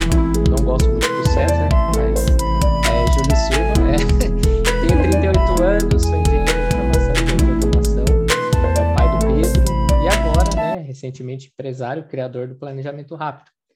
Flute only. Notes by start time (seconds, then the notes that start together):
1.03 C6
1.25 A5
1.71 C6
2.39 B5
3.30 A5
3.52 G#5
4.66 B5
4.89 G#5
5.35 B5
6.03 G#5
8.30 C6
8.52 A5
8.98 C6
9.66 B5
10.57 A5